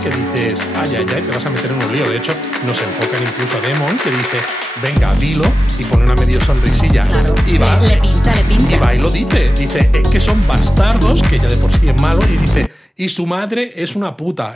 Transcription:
Already playing: analog synth pad F#2 F#3 A3 C#4, ambient pad C#4 A4 F#5, riser
0.02 closed hi-hat, cabasa
0.12 clap, closed hi-hat, cabasa
0.26 closed hi-hat
0.36 closed hi-hat, open hi-hat, cabasa
0.43 closed hi-hat
0.50 closed hi-hat, cabasa
0.60 snare, clap, closed hi-hat, cabasa
0.74 synth stab F#3 A3 C#4 A4, snare
0.85 closed hi-hat, open hi-hat, cabasa
0.99 synth pluck F#4, closed hi-hat, cabasa
1.09 synth pluck F#4, clap, closed hi-hat, cabasa
1.23 closed hi-hat
1.33 clap, closed hi-hat, open hi-hat, cabasa
1.47 closed hi-hat, cabasa
1.58 snare, clap, closed hi-hat, cabasa
1.82 synth stab F#3 A3 C#4 A4, clap, closed hi-hat, open hi-hat, cabasa
1.95 snare, closed hi-hat, cabasa
2.06 synth pluck F#4, clap, closed hi-hat, cabasa
2.30 clap, open hi-hat, cabasa
2.37 closed hi-hat
2.44 closed hi-hat, cabasa
2.54 snare, clap, closed hi-hat, cabasa
2.68 snare
2.79 synth stab F#3 A3 C#4 A4, clap, closed hi-hat, open hi-hat, cabasa
2.92 closed hi-hat, cabasa
3.03 synth stab F#3 A3 C#4 A4, synth pluck F#4, clap, closed hi-hat, cabasa
3.16 snare, clap
3.26 clap, closed hi-hat, open hi-hat, cabasa
3.40 clap, closed hi-hat, cabasa
3.50 synth stab F#3 A3 C#4 A4, synth pluck F#4, snare, clap, closed hi-hat, cabasa
3.65 clap, open hi-hat
3.75 clap, closed hi-hat, open hi-hat, cabasa
3.88 clap, closed hi-hat, cabasa
3.99 synth stab F#3 A3 C#4 A4, synth pluck F#4, clap, closed hi-hat, cabasa
4.06 clap
4.13 clap, closed hi-hat
4.19 clap
4.23 synth stab F#3 A3 C#4 A4, synth pluck F#4, clap, closed hi-hat, open hi-hat, cabasa
4.31 clap, closed hi-hat
4.37 clap, closed hi-hat, cabasa
4.43 clap
4.48 snare
4.61 snare
4.86 snare
4.96 wobble bass F#1, analog synth pad F#3 A3 C#4, kick, closed hi-hat, crash, impact, cabasa
5.09 closed hi-hat, cabasa
5.20 closed hi-hat, open hi-hat
5.34 closed hi-hat, cabasa
5.44 kick, snare, clap, closed hi-hat, cabasa
5.58 cabasa
5.69 closed hi-hat, open hi-hat
5.82 snare, closed hi-hat, cabasa
5.92 kick, closed hi-hat, cabasa
6.07 synth pluck F#4, cabasa
6.17 fm bass E1, synth pluck F#4, closed hi-hat, open hi-hat
6.24 closed hi-hat
6.31 snare, closed hi-hat, cabasa
6.41 kick, snare, clap, closed hi-hat, cabasa
6.55 snare, cabasa
6.65 wobble bass E1, closed hi-hat, open hi-hat
6.79 fm bass F#1, closed hi-hat, cabasa
6.90 wobble bass F#1, kick, closed hi-hat, cabasa
7.03 snare, cabasa
7.14 wobble bass E1, synth pluck A4, closed hi-hat, open hi-hat
7.27 wobble bass F#1, synth pluck A4, closed hi-hat, cabasa
7.37 kick, snare, clap, closed hi-hat, cabasa
7.52 fm bass F#2, open hi-hat, cabasa
7.62 closed hi-hat, open hi-hat
7.76 closed hi-hat, cabasa
7.86 kick, clap, closed hi-hat, cabasa
8.00 fm bass F#1, closed hi-hat, cabasa
8.10 closed hi-hat, open hi-hat
8.18 closed hi-hat
8.24 wobble bass E1, closed hi-hat, cabasa
8.34 kick, snare, clap, closed hi-hat, cabasa
8.49 snare, cabasa
8.59 closed hi-hat, open hi-hat
8.73 fm bass F#1, synth pluck F#4, closed hi-hat, cabasa
8.83 wobble bass F#1, synth pluck F#4, kick, closed hi-hat, cabasa
8.97 closed hi-hat, cabasa
9.08 closed hi-hat, open hi-hat
9.21 closed hi-hat, cabasa
9.31 kick, snare, clap, closed hi-hat, cabasa
9.45 cabasa
9.55 closed hi-hat, open hi-hat
9.69 snare, closed hi-hat, cabasa
9.80 kick, closed hi-hat, cabasa
9.94 synth pluck F#4, cabasa
10.04 fm bass E1, synth pluck F#4, closed hi-hat, open hi-hat
10.11 closed hi-hat
10.18 snare, closed hi-hat, cabasa
10.28 kick, snare, clap, closed hi-hat, cabasa
10.42 snare, cabasa
10.53 wobble bass E1, closed hi-hat, open hi-hat
10.66 fm bass F#1, closed hi-hat, cabasa
10.76 wobble bass F#1, kick, closed hi-hat, cabasa
10.90 snare, cabasa
11.01 wobble bass E1, synth pluck E4, closed hi-hat, open hi-hat
11.15 wobble bass F#1, closed hi-hat, cabasa
11.25 kick, snare, clap, closed hi-hat, cabasa
11.39 fm bass F#1, open hi-hat, cabasa
11.50 closed hi-hat, open hi-hat
11.63 closed hi-hat, cabasa
11.73 kick, clap, closed hi-hat, cabasa
11.87 fm bass F#1, closed hi-hat, cabasa
11.98 synth pluck C#4, closed hi-hat, open hi-hat
12.05 closed hi-hat
12.12 closed hi-hat, cabasa
12.22 wobble bass F#1, kick, snare, clap, closed hi-hat, cabasa
12.36 snare, cabasa
12.46 wobble bass A1, closed hi-hat, open hi-hat
12.60 closed hi-hat, cabasa

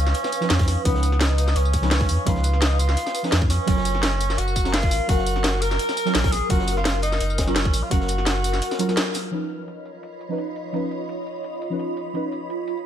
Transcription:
Already playing: sub bass C#2, synth stab F3 C#4 D#4 B4, tenor saxophone C#4, ambient pad B4 F5 D#6
0.07 snare, tambourine
0.14 closed hi-hat
0.24 snare, tambourine
0.32 closed hi-hat, tambourine
0.40 synth stab F3 C#4 D#4 B4, snare, tambourine
0.50 sub bass F2, snare, closed hi-hat
0.59 sub bass F2, kick, snare, closed hi-hat
0.68 sub bass F2, snare, closed hi-hat, open hi-hat, tambourine
0.84 sub bass C#2, synth stab F3 C#4 D#4 B4, tenor saxophone B3, kick, closed hi-hat
0.95 snare
1.03 closed hi-hat, tambourine
1.12 snare
1.21 tenor saxophone D#4, snare, closed hi-hat
1.38 closed hi-hat, tambourine
1.48 snare, tambourine
1.56 sub bass C#2, tenor saxophone C#4, closed hi-hat
1.65 tambourine
1.73 kick, closed hi-hat, tambourine
1.81 synth stab F3 C#4 D#4 B4, snare, tambourine
1.91 snare, closed hi-hat, open hi-hat
2.01 kick, snare
2.09 sub bass F2, closed hi-hat, open hi-hat, tambourine
2.25 sub bass C#2, synth stab F3 C#4 D#4 B4, tenor saxophone F4, kick, closed hi-hat
2.35 snare
2.44 closed hi-hat, tambourine
2.53 snare
2.62 tenor saxophone D#4, snare, closed hi-hat
2.79 tenor saxophone F4, closed hi-hat, tambourine
2.89 snare, tambourine
2.97 closed hi-hat
3.06 snare, tambourine
3.15 closed hi-hat, tambourine
3.23 synth stab F3 C#4 D#4 B4, snare, tambourine
3.32 sub bass F2, snare, closed hi-hat
3.42 sub bass F2, kick
3.50 sub bass F2, tenor saxophone C#4, snare, closed hi-hat, open hi-hat, tambourine
3.66 sub bass F#1, synth stab F#3 C#4 F4 A#4, ambient pad A#4 F6, kick, closed hi-hat
3.77 snare
3.85 closed hi-hat, tambourine
3.95 snare
4.03 snare, closed hi-hat
4.21 closed hi-hat, tambourine
4.30 snare, tambourine
4.38 sub bass F#1, tenor saxophone F#4, closed hi-hat
4.48 tambourine
4.56 kick, closed hi-hat, tambourine
4.64 synth stab F#3 C#4 F4 A#4, snare, tambourine
4.73 tenor saxophone F4, snare, closed hi-hat, open hi-hat
4.83 kick, snare
4.91 sub bass A#1, closed hi-hat, open hi-hat, tambourine
5.07 sub bass F#1, synth stab F#3 C#4 A#4 F5, tenor saxophone F#4, kick, closed hi-hat
5.18 snare
5.26 closed hi-hat, tambourine
5.36 snare
5.44 snare, closed hi-hat
5.62 tenor saxophone A#4, closed hi-hat, tambourine
5.71 snare, tambourine
5.79 closed hi-hat
5.89 snare, tambourine
5.97 closed hi-hat, tambourine
6.05 synth stab F#3 C#4 F4 A#4, snare, tambourine
6.15 sub bass A#1, snare, closed hi-hat
6.24 sub bass A#1, kick, snare, closed hi-hat
6.32 sub bass A#1, tenor saxophone G#4, snare, closed hi-hat, open hi-hat, tambourine
6.49 sub bass F#1, synth stab F#3 C#4 F4 A#4, tenor saxophone F#4, kick, closed hi-hat
6.59 snare
6.67 closed hi-hat, tambourine
6.77 tenor saxophone F4, snare
6.85 snare, closed hi-hat
7.02 tenor saxophone D#4, closed hi-hat, tambourine
7.12 snare, tambourine
7.20 sub bass F#1, closed hi-hat
7.30 tambourine
7.38 kick, snare, closed hi-hat, tambourine
7.46 synth stab F#3 C#4 F4 A#4, tenor saxophone C#4, snare, tambourine
7.56 snare, closed hi-hat
7.65 kick
7.73 sub bass A#1, closed hi-hat, open hi-hat, tambourine
7.83 tenor saxophone F4
7.90 sub bass F#1, synth stab F#3 C#4 A#4 F5, tenor saxophone F#4, kick, closed hi-hat
8.00 snare
8.08 closed hi-hat, tambourine
8.18 snare
8.26 snare, closed hi-hat
8.44 closed hi-hat, tambourine
8.54 snare, tambourine
8.62 closed hi-hat
8.71 snare, tambourine
8.79 synth stab F#3 C#4 F4 A#4, closed hi-hat, tambourine
8.87 synth stab F#3 C#4 F4 A#4, snare, tambourine
8.97 snare, closed hi-hat
9.14 snare, closed hi-hat, open hi-hat, tambourine
9.31 synth stab F3 C#4 D#4 B4, ambient pad F4 C#5 D#5 B5, closed hi-hat
9.50 closed hi-hat, tambourine
9.68 closed hi-hat
9.85 closed hi-hat, tambourine
9.95 tambourine
10.03 closed hi-hat
10.12 tambourine
10.21 closed hi-hat, tambourine
10.28 synth stab F3 C#4 D#4 B4, tambourine
10.38 closed hi-hat
10.56 closed hi-hat, tambourine
10.72 synth stab F3 C#4 D#4 B4, closed hi-hat
10.91 closed hi-hat, tambourine
11.09 closed hi-hat
11.26 closed hi-hat, tambourine
11.36 tambourine
11.44 closed hi-hat
11.53 tambourine
11.62 closed hi-hat, tambourine
11.70 synth stab F3 C#4 D#4 B4, tambourine
11.79 closed hi-hat
11.97 closed hi-hat, tambourine
12.13 synth stab F3 C#4 D#4 B4, closed hi-hat
12.32 closed hi-hat, tambourine
12.50 closed hi-hat
12.68 closed hi-hat, tambourine
12.77 tambourine

